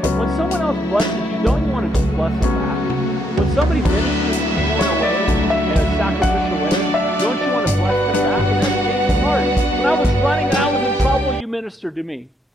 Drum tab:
CC |----------------|x---------------|----------------|
HH |x-x-x-x-x-x-----|--x-x-x-x-x-x-x-|x-x-x-x-x-x-x-x-|
SD |----o-----------|----o-------o-o-|----o-------o---|
T1 |------------o---|----------------|----------------|
T2 |--------------o-|----------------|----------------|
FT |---------------o|----------------|----------------|
BD |------o-o-o-----|o-----o-o-o-----|------o-o-o---o-|